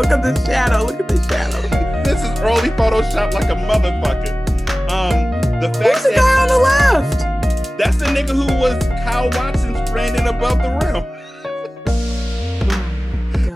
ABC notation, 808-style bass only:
X:1
M:4/4
L:1/16
Q:1/4=142
K:Ebm
V:1 name="808-style bass" clef=bass
B,,,2 =D, A,,,3 B,,,2 z2 B,,,2 B,,,4 | E,,,2 E,, E,,,4 E,,3/2 E,,,3/2 E,,,2 D,,,3 B,,, | E,,,2 D,,, B,,,2 E,, E,,,4 E,,,2 G,,,3 B,,, | B,,,2 F,, B,,4 z3 B,,,2 B,,,2 F,, B,,, |
B,,,2 =D, A,,,3 B,,,2 z2 B,,,2 B,,,4 | E,,,2 E,, E,,,4 E,,3/2 E,,,3/2 E,,,2 D,,,3 B,,, | E,,,2 D,,, B,,,2 E,, E,,,2 z8 | B,,,4- B,,, F,,2 B,,,2 C,,3 B,,,2 B,,,2 |]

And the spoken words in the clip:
Look at the shadow. Look at the shadow. This is early Photoshop like a motherfucker. Um, the fact Who's the guy on the left? That's the nigga who was Kyle Watson's friend in Above the Rim. Oh my god.